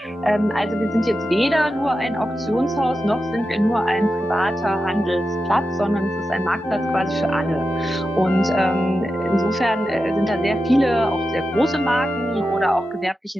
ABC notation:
X:1
M:4/4
L:1/8
Q:1/4=73
K:F
V:1 name="Trumpet"
f4 g2 g2 | a4 a2 a2 | [K:C] g2 g2 f2 f2 | g2 g2 f2 e z |]
V:2 name="Trumpet"
c z c2 e2 c2 | c2 d2 c2 c2 | [K:C] c2 c2 c2 c2 | c2 c2 d3 z |]
V:3 name="French horn"
A2 A2 G G3 | F2 F2 A G A2 | [K:C] G2 G2 A2 A2 | G2 G2 A3 z |]
V:4 name="Euphonium"
C D E D C2 F E | A3 G F3 z | [K:C] C D E D C2 F A | E F G E D2 G F |]
V:5 name="Tuba" clef=bass
F,,4 E,,4 | F,,8 | [K:C] E,,4 F,,4 | E,,4 F,,3 z |]